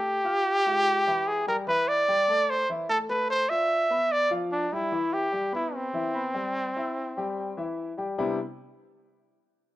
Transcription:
<<
  \new Staff \with { instrumentName = "Trumpet" } { \time 4/4 \key c \major \tempo 4 = 147 g'2. aes'8 bes'8 | b'8 d''4. c''8 r8 a'8 b'8 | c''8 e''4. d''8 r8 d'8 e'8~ | e'8 g'4 e'8 c'2~ |
c'2. r4 | r1 | }
  \new Staff \with { instrumentName = "Grand piano" } { \time 4/4 \key c \major <a a' a''>8 <f' f'' f'''>4 <aes f' f''>4 <e e' e''>4 <g g' g''>8 | <e e' e''>4 <g g' g''>8 <a a' a''>4 <e e' e''>8 <a a' a''>8 <a a' a''>8~ | <a a' a''>8 <f' d''>4 <b b' b''>4 <f f' f''>4 <g g' g''>8 | <e e' e''>4 <g g' g''>8 <b b' b''>4 <e e' e''>8 <b b' b''>8 <g g' g''>8~ |
<g g' g''>8 <e' e'' e'''>4 <g g' g''>4 <e e' e''>4 <g g' g''>8 | <c g b c' d' e'>8 r2. r8 | }
>>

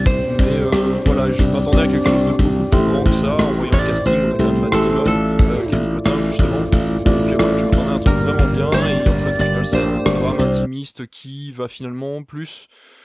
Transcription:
<<
  \new Staff \with { instrumentName = "Lead electric guitar" } { \time 4/4 \key g \dorian \tempo 4 = 90 c''2 r2 | r4. d''8 c''4 a'8 a'8~ | a'8 r2. r8 | bes'4 d''4 d''8 c''4. | }
  \new Staff \with { instrumentName = "Synth keys" } { \time 4/4 \key g \dorian << { <c' d' g' d''>8 <c' d' g' d''>8 <c' d' g' d''>8 <c' d' g' d''>8 <c' d' g' d''>8 <c' d' g' d''>8 <c' d' g' d''>8 <c' d' g' d''>8 | <a e' g' c''>8 <a e' g' c''>8 <a e' g' c''>8 <a e' g' c''>8 <a e' g' c''>8 <a e' g' c''>8 <a e' g' c''>8 <a e' f' d''>8~ | <a e' f' d''>8 <a e' f' d''>8 <a e' f' d''>8 <a e' f' d''>8 <a e' f' d''>8 <a e' f' d''>8 <a e' f' d''>8 <a e' f' d''>8 | <bes d' g' d''>8 <bes d' g' f''>8 <bes d' g' d''>8 <bes d' g' d''>8 <bes d' g' d''>8 <bes d' g' d''>8 <bes d' g' d''>8 <c' d' g' d''>8 | } \\ { c4 r2. | a,4. r2 a,8~ | a,4 r2. | g,4. r2 c8 | } >> }
  \new Staff \with { instrumentName = "Slap bass" } { \clef bass \time 4/4 \key g \dorian c,8 c,8 c,8 c,8 c,8 c,8 c,8 c,8 | a,,8 a,,8 a,,8 a,,8 a,,8 c,8 a,,8 a,,8~ | a,,8 a,,8 a,,8 a,,8 a,,8 a,,8 a,,8 a,,8 | g,,8 g,,8 g,,8 g,,8 g,,8 bes,,8 g,,8 c,8 | }
  \new DrumStaff \with { instrumentName = "Drums" } \drummode { \time 4/4 <hh bd>8 <hh bd>8 <hh ss>8 <hh bd>8 <hh bd>16 hh16 <hh bd>16 hh16 <hh ss>8 <hh bd>8 | <hh bd>8 <hh bd>8 <hh ss>8 <hh bd>8 hh16 hh16 hh16 hh16 <hh ss>8 hh8 | <hh bd>8 hh8 <hh ss>8 <hh bd>8 <hh bd>8 <hh bd>16 hh16 <hh ss>8 <hh bd>8 | <hh bd>8 <hh bd>8 <hh ss>8 <hh bd>8 hh16 hh16 hh8 <hh ss>8 hh8 | }
>>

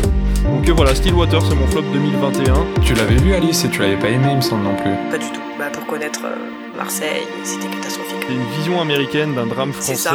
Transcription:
<<
  \new Staff \with { instrumentName = "Felt piano" } { \time 4/4 \key g \minor \tempo 4 = 143 g4 d'8 f'8 g'8 f'8 d'4 | g4 d'8 f'8 g'8 f'8 d'4 | f4 d'8 f'8 f''8 f'8 d'4~ | d'4. r2 r8 |
r1 | r1 | }
  \new Staff \with { instrumentName = "String section" } { \time 4/4 \key g \minor << { <g d' bes'>1~ | <g d' bes'>1 | bes1~ | bes1 |
<g d' f' bes'>1~ | <g d' f' bes'>1 | } \\ { f'1~ | f'1~ | f'1~ | f'1 |
r1 | r1 | } >> }
  \new Staff \with { instrumentName = "808-style bass" } { \clef bass \time 4/4 \key g \minor g,,4 d16. g,,16. g,,8 f,,16 g,4 d,8 | r1 | r1 | r1 |
r1 | r1 | }
  \new DrumStaff \with { instrumentName = "Drums" } \drummode { \time 4/4 <hh bd>8. hh16 r8 hh16 <hh bd>16 hc8 <hh bd>8 r16 hh16 hh8 | hh4 r8 hh16 <hh bd>16 hh8 bd16 hh16 hc16 bd16 <hh bd>8 | r4 r4 r4 r4 | r4 r4 r4 r4 |
r4 r4 r4 r4 | r4 r4 r4 r4 | }
>>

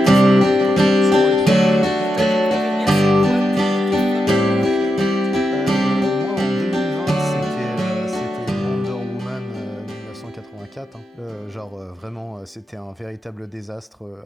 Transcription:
\new Staff \with { instrumentName = "Steel-string acoustic guitar" } { \time 4/4 \key g \major \tempo 4 = 86 <c g c' d' g'>8 <c' d' g'>8 <g c' d' g'>8 <c' d' g'>8 <d fis a d' fis'>8 <a d' fis'>8 <fis a d' fis'>8 <a d' fis'>8 | <g, d g b d' g'>8 <g b d' g'>8 <g b d' g'>8 <g b d' g'>8 <a, g c' e' g'>8 <c' e' g'>8 <g c' e' g'>8 <c' e' g'>8 | <c g c' d' g'>8 <c' d' g'>8 <g c' d' g'>8 <c' d' g'>8 <d fis a d' fis'>8 <a d' fis'>8 <fis a d' fis'>8 <a d' fis'>8 | <g, d g b d' g'>8 <g b d' g'>8 <g b d' g'>8 <g b d' g'>8 <a, g c' e' g'>8 <c' e' g'>8 <g c' e' g'>8 <c' e' g'>8 |
<c g c' d' g'>8 <c' d' g'>8 <g c' d' g'>8 <c' d' g'>8 <d a d' fis'>8 <a d' fis'>8 <d a d' fis'>8 <a d' fis'>8 | }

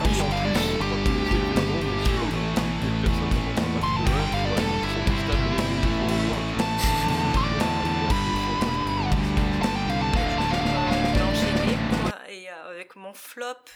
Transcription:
<<
  \new Staff \with { instrumentName = "Lead electric guitar" } { \time 4/4 \key g \major \tempo 4 = 119 gis''16 g''16 f''16 d''16 a'8 g'2~ g'8~ | g'8 r2. c'''16 a''16 | g''16 g''16 f''16 d''16 a'8 e'2~ e'8~ | e'8 r8 a''4. d''8 a''8 a''8 |
b''2 r4 a''16 g''16 f''16 a''16 | f''16 f''16 a''16 f''16 f''16 a''16 f''16 f''16 d''4 r4 | }
  \new Staff \with { instrumentName = "Distorted electric guitar" } { \clef bass \time 4/4 \key g \major <g, d g>1 | <a, e a>1 | <g, d g>2 <c g c'>4. <a, e a>8~ | <a, e a>4. <d, a, d>2~ <d, a, d>8 |
<g, d g>1 | <d, a, d>1 | }
  \new Staff \with { instrumentName = "Distorted electric guitar" } { \clef bass \time 4/4 \key g \major <g, d g>8 <g, d g>8 <g, d g>8 <g, d g>8 <g, d g>8 <g, d g>8 <g, d g>8 <g, d g>8 | <a, e a>8 <a, e a>8 <a, e a>8 <a, e a>8 <a, e a>8 <a, e a>8 <a, e a>8 <a, e a>8 | <g, d g>8 <g, d g>8 <g, d g>8 <g, d g>8 <c g c'>8 <c g c'>8 <c g c'>8 <a, e a>8 | <a, e a>8 <a, e a>8 <a, e a>8 <d, a, d>8 <d, a, d>8 <d, a, d>8 <d, a, d>8 <d, a, d>8 |
<g, d g>8 <g, d g>8 <g, d g>8 <g, d g>8 <g, d g>8 <g, d g>8 <g, d g>8 <g, d g>8 | <d, a, d>8 <d, a, d>8 <d, a, d>8 <d, a, d>8 <d, a, d>8 <d, a, d>8 <d, a, d>8 <d, a, d>8 | }
  \new Staff \with { instrumentName = "Overdriven electric guitar" } { \clef bass \time 4/4 \key g \major r1 | r1 | <g, d g>2 <c g c'>4. <a, e a>8~ | <a, e a>4. <d, a, d>2~ <d, a, d>8 |
<g, d g>2~ <g, d g>8 <g, d g>8 <g, d g>4 | <d, a, d>2~ <d, a, d>8 <d, a, d>8 <d, a, d>4 | }
  \new Staff \with { instrumentName = "Fingered electric bass" } { \clef bass \time 4/4 \key g \major g,,8 g,,8 e,,8 g,,8 d,4 g,,8 g,,8 | a,,8 a,,8 a,,8 a,,8 e,8 a,,8 e,8 fis,,8 | g,,8 g,,8 e,,8 g,,8 g,,4 g,,8 a,,8 | a,,8 a,,8 a,,8 a,,8 e,8 a,,8 e,8 e,8 |
g,,8 g,,8 e,,8 g,,8 d,4 g,,8 c,8 | d,,8 d,,8 d,,8 d,,8 a,,8 d,,8 a,,8 a,,8 | }
  \new DrumStaff \with { instrumentName = "Drums" } \drummode { \time 4/4 <cymc bd>8 cymc8 <cymc sn>8 cymc8 <cymc bd>8 <cymc bd sn>8 <cymc sn>8 cymc8 | <cymc bd>8 cymc8 <cymc sn>8 cymc8 <cymc bd>8 <cymc bd sn>8 <cymc sn>8 cymc8 | <cymc bd>8 cymc8 <cymc sn>8 cymc8 <cymc bd>8 <cymc bd sn>8 <cymc sn>8 <cymc bd>8 | cymc8 cymc8 <cymc sn>8 <cymc bd>8 cymc8 <cymc bd>8 <cymc sn>8 cymc8 |
<cymc bd>8 cymc8 <cymc sn>8 cymc8 <cymc bd>8 <cymc bd sn>8 <cymc sn>8 cymc8 | <bd sn>8 sn16 sn16 sn8 sn16 sn16 <bd sn>8 sn16 sn16 sn8 sn16 sn16 | }
>>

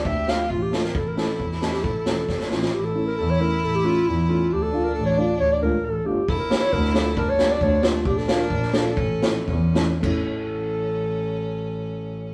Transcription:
<<
  \new Staff \with { instrumentName = "Clarinet" } { \time 2/4 \tempo 4 = 134 e''8 f''8 f'16 g'16 a'16 bes'16 | a'16 bes'16 a'8. r8 g'16 | a'4. f'8 | g'16 a'8 bes'16 a'16 cis''16 bes'8 |
a'16 g'16 f'8 e'8 f'8 | g'16 a'8 bes'16 a'16 cis''16 d''8 | cis''16 d''16 bes'8 a'8 g'8 | a'16 bes'8 cis''16 bes'8 a'8 |
bes'16 cis''8 d''16 cis''8 f'8 | g'16 a'8 bes'8. a'8~ | a'4. r8 | a'2~ |
a'2 | }
  \new Staff \with { instrumentName = "Upright piano" } { \time 2/4 r8 <a d' f'>16 r8. <a d' f'>16 r16 | r8 <a cis' e'>16 r8. <a cis' g'>16 r16 | r8 <a cis' e'>16 r8. <a cis' e'>16 r16 | r8 <a cis' e'>16 r8. <a cis' e'>16 r16 |
r8 <a cis' e'>16 r8. <a cis' e'>16 r16 | r8 <a d' f'>16 r8. <a d' f'>16 r16 | r8 <a d' f'>16 r8. <a d' f'>16 r16 | r8 <bes d' g'>16 r8. <bes d' f'>16 r16 |
r8 <bes d' g'>16 r8. <bes d' g'>16 r16 | r8 <bes d' f'>16 r8. <bes d' f'>16 r16 | r8 <a cis' e'>16 r8. <a cis' e'>16 r16 | <a cis' e'>2~ |
<a cis' e'>2 | }
  \new Staff \with { instrumentName = "Violin" } { \time 2/4 g'4 f'4 | e'2~ | e'4 d'8 cis'8 | e'2~ |
e'2 | d'2~ | d'4. r8 | e'2 |
d'2 | d'2 | cis'4 cis'4 | cis'2~ |
cis'2 | }
  \new Staff \with { instrumentName = "Double bass" } { \clef bass \time 2/4 d,4 a,,4 | a,,4 e,4 | a,,8 e,,8 g,,8 a,,8 | a,,4 e,4 |
a,,4 e,4 | d,4 a,,4 | d,8 cis,8 a,,8 g,,8 | g,,4 d,4 |
g,,4 d,4 | bes,,4 bes,,4 | a,,4 e,4 | a,,2~ |
a,,2 | }
  \new DrumStaff \with { instrumentName = "Drums" } \drummode { \time 2/4 bd8 sn8 bd8 sn16 sn16 | bd8 sn16 sn16 bd16 sn16 sn16 sn16 | bd8 sn8 <bd sn>16 sn16 sn16 sn16 | r4 r4 |
r4 r4 | r4 r4 | r4 r4 | bd8 sn8 bd16 sn16 sn8 |
bd8 sn8 bd8 sn8 | bd16 sn16 sn8 bd16 sn16 sn8 | bd8 sn8 bd8 sn8 | <cymc bd>4 r4 |
r4 r4 | }
>>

